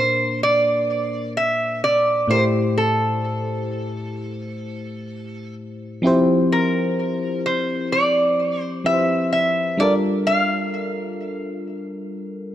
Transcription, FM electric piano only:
0.00 2.24 A#2 medium
0.00 2.25 A#3 medium
0.00 2.25 D4 medium
0.00 2.26 A#4 medium
0.00 2.27 C5 medium
2.28 5.99 A2 medium
2.28 6.00 A3 medium
2.28 6.01 E4 medium
2.28 6.01 G4 medium
2.32 2.37 A#4 medium
2.39 6.05 C5 medium
6.02 8.80 F3 medium
6.02 8.81 C4 medium
6.02 8.82 E4 medium
6.02 8.82 G4 medium
6.07 8.83 C5 medium
8.84 9.79 F3 medium
8.84 9.79 C4 soft
8.84 9.79 E4 soft
8.84 9.80 G4 soft
8.84 8.93 B4 soft
8.93 9.83 C5 medium
9.77 12.55 G3 medium
9.77 12.55 D4 medium
9.77 12.55 F4 medium
9.77 12.55 A4 medium
9.82 12.55 A#4 medium

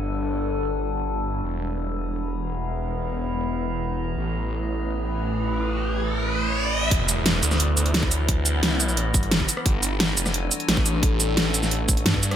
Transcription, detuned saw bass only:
0.00 1.41 G1 medium
1.43 4.15 E1 medium
4.17 6.90 A1 medium
6.91 7.41 E1 loud
7.43 7.76 D2 loud
7.77 8.75 D2 loud
8.75 8.97 C2 loud
8.97 9.13 A#1 loud
9.14 9.47 G1 loud
9.66 10.16 G1 loud
10.17 10.50 F1 medium
10.68 12.04 A1 medium
12.06 12.36 G2 medium

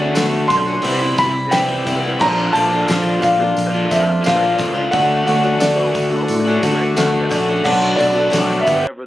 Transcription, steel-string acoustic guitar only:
0.00 0.14 A3 soft
0.00 0.17 C#4 soft
0.00 0.15 F#4 medium
0.15 0.66 D3 medium
0.15 0.66 A3 medium
0.15 0.64 F#4 medium
0.65 0.82 A3 soft
0.65 0.83 C#4 soft
0.65 0.83 F#4 medium
0.82 1.00 C3 medium
0.82 1.00 E3 medium
0.82 1.00 G3 medium
0.82 0.99 B3 medium
0.82 0.99 E4 medium
1.00 1.16 G3 soft
1.00 1.18 B3 soft
1.00 1.16 E4 medium
1.16 1.51 E3 medium
1.16 1.51 G3 medium
1.16 1.52 E4 medium
1.51 1.86 C3 medium
1.51 1.85 E3 medium
1.51 1.85 G3 medium
1.51 1.86 E4 medium
1.86 2.03 E3 medium
1.86 2.03 G3 medium
1.86 2.02 B3 medium
1.86 2.02 E4 medium
2.03 2.21 G3 soft
2.03 2.20 B3 soft
2.03 2.20 E4 soft
2.19 2.54 A#2 medium
2.19 2.52 F3 medium
2.19 2.54 D4 medium
2.19 2.55 F4 medium
2.53 2.71 F3 medium
2.53 2.71 A3 medium
2.53 2.70 D4 medium
2.53 2.71 F4 medium
2.72 2.89 A3 soft
2.72 2.88 D4 soft
2.72 2.87 F4 soft
2.88 3.39 A#2 medium
2.88 3.39 F3 medium
2.88 3.39 D4 medium
2.88 3.39 F4 medium
3.40 3.74 D4 soft
3.40 3.73 F4 medium
3.74 3.92 A3 soft
3.74 3.91 D4 medium
3.74 3.90 F4 medium
3.91 4.25 F3 medium
3.91 4.25 D4 medium
3.91 4.25 F4 medium
4.26 4.59 A#2 medium
4.26 4.57 F3 medium
4.26 4.58 D4 medium
4.26 4.58 F4 medium
4.58 4.75 F3 medium
4.58 4.75 A3 medium
4.58 4.74 D4 medium
4.58 4.73 F4 medium
4.74 4.91 A3 soft
4.74 4.92 D4 soft
4.74 4.92 F4 soft
4.92 5.25 D3 medium
4.92 5.26 A3 medium
4.92 5.27 F#4 medium
5.27 5.43 D3 medium
5.27 5.44 A3 medium
5.27 5.43 C#4 medium
5.27 5.42 F#4 medium
5.43 5.59 A3 soft
5.43 5.61 C#4 soft
5.43 5.60 F#4 medium
5.60 6.11 D3 medium
5.60 6.11 A3 medium
5.60 6.09 F#4 medium
6.10 6.46 A3 soft
6.10 6.45 F#4 soft
6.47 6.62 A3 soft
6.47 6.63 C#4 medium
6.47 6.62 F#4 medium
6.63 6.95 D3 medium
6.63 6.95 A3 medium
6.63 6.96 F#4 medium
6.96 7.28 D3 medium
6.96 7.30 A3 medium
6.96 7.31 F#4 loud
7.29 7.47 D3 medium
7.29 7.48 A3 medium
7.29 7.48 C#4 medium
7.29 7.47 F#4 medium
7.48 7.64 A3 soft
7.48 7.65 C#4 soft
7.48 7.65 F#4 soft
7.64 7.98 B2 medium
7.64 7.95 F#3 medium
7.64 7.96 A3 medium
7.64 7.97 D4 medium
7.64 7.98 F#4 medium
7.97 8.15 F#3 medium
7.97 8.15 A3 medium
7.97 8.14 D4 medium
7.97 8.13 F#4 medium
8.14 8.30 A3 soft
8.14 8.30 D4 soft
8.14 8.31 F#4 soft
8.30 8.65 B2 medium
8.30 8.66 F#3 medium
8.30 8.66 A3 medium
8.30 8.66 D4 medium
8.30 8.67 F#4 medium
8.67 8.87 G3 medium
8.67 8.87 B3 medium
8.67 8.87 D4 medium

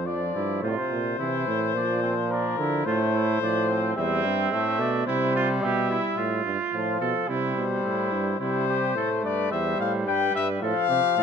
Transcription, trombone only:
0.06 0.62 F3 medium
0.63 1.18 C3 medium
1.20 1.76 E3 medium
1.75 2.85 F3 medium
2.86 3.41 A3 medium
3.42 3.96 F3 medium
3.97 4.54 G3 medium
4.52 5.07 A3 medium
5.07 6.43 G3 medium
6.73 7.25 F3 medium
7.28 8.38 G3 medium
8.40 8.92 G3 medium
8.96 9.53 A3 medium
9.51 10.64 G3 medium
10.62 11.23 F3 medium

